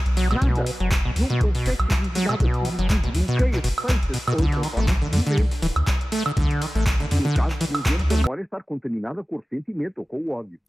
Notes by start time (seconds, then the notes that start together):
0.06 B1, closed hi-hat
0.17 F#3, open hi-hat
0.31 B2, closed hi-hat, high woodblock
0.42 B1 B2, kick, closed hi-hat
0.55 closed hi-hat
0.66 C3, open hi-hat
0.80 F#1 F#3, closed hi-hat
0.91 kick, clap, closed hi-hat
1.05 B2
1.16 D2, open hi-hat
1.30 B2, closed hi-hat
1.41 C3, kick, closed hi-hat
1.55 B2, open hi-hat
1.66 F#1 C3, open hi-hat
1.79 B1, closed hi-hat, high woodblock
1.91 kick, clap, closed hi-hat
2.04 closed hi-hat
2.15 F#3, open hi-hat
2.29 B2, closed hi-hat, high woodblock
2.40 B1 B2, kick, closed hi-hat
2.54 closed hi-hat
2.65 C3, open hi-hat
2.79 F#1 F#3, closed hi-hat
2.90 kick, clap, closed hi-hat
3.03 B2, closed hi-hat
3.14 D2, open hi-hat
3.28 B2, closed hi-hat
3.39 C3, kick, closed hi-hat
3.53 B2, clap
3.64 F#1 B2, open hi-hat
3.78 open hi-hat, high woodblock
3.89 kick, clap, closed hi-hat
4.03 F#1, closed hi-hat
4.14 B2, open hi-hat
4.27 B2, closed hi-hat, high woodblock
4.38 D2 D3, kick, closed hi-hat, ride
4.52 snare, closed hi-hat
4.63 E3, open hi-hat, ride
4.77 A1 A3, closed hi-hat
4.88 kick, snare, clap, closed hi-hat, ride
5.02 D3
5.13 F2 D3, open hi-hat, ride
5.26 D3, closed hi-hat, ride
5.38 E3, kick, closed hi-hat, open hi-hat
5.51 snare, open hi-hat
5.62 D1 E3, open hi-hat, ride
5.76 D2, closed hi-hat, high woodblock
5.87 kick, snare, clap, closed hi-hat, ride
6.01 closed hi-hat
6.12 A3, open hi-hat, ride
6.26 D3, closed hi-hat, high woodblock
6.37 D2 D3, kick, closed hi-hat, ride
6.51 closed hi-hat
6.62 E3, open hi-hat, ride
6.75 A1 A3, snare, closed hi-hat
6.86 kick, snare, clap, closed hi-hat, ride
7.00 D3, snare, closed hi-hat
7.11 F2 D3, open hi-hat, ride
7.25 D3, closed hi-hat
7.36 E3, kick, closed hi-hat, ride
7.50 clap
7.61 E3, open hi-hat, ride
7.74 open hi-hat, ride, high woodblock
7.85 kick, snare, clap, closed hi-hat, ride
7.99 D2, snare, closed hi-hat
8.10 A3, open hi-hat, ride